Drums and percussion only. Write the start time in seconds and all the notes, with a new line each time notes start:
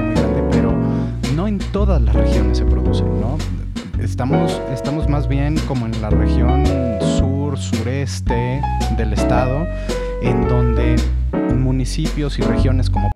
0.15 snare, hi-hat pedal
0.52 snare
0.69 brush sweep, kick
1.23 snare, hi-hat pedal
1.60 snare
1.77 brush sweep, kick
2.32 snare, hi-hat pedal
2.68 kick
2.85 brush sweep, kick
3.39 snare, hi-hat pedal
3.76 snare
3.94 brush sweep, kick
4.48 snare, hi-hat pedal
4.84 snare
5.02 brush sweep, kick
5.56 snare, hi-hat pedal
5.74 snare
5.92 snare
6.11 brush sweep, kick
6.65 snare, hi-hat pedal
7.19 brush sweep, kick
7.73 snare, hi-hat pedal
8.27 brush sweep, kick
8.80 snare, hi-hat pedal
9.17 snare
9.35 brush sweep, kick
9.89 snare, hi-hat pedal
10.43 brush sweep, kick
10.97 snare, hi-hat pedal
11.51 brush sweep, kick
12.05 snare, hi-hat pedal
12.41 snare
12.58 brush sweep, kick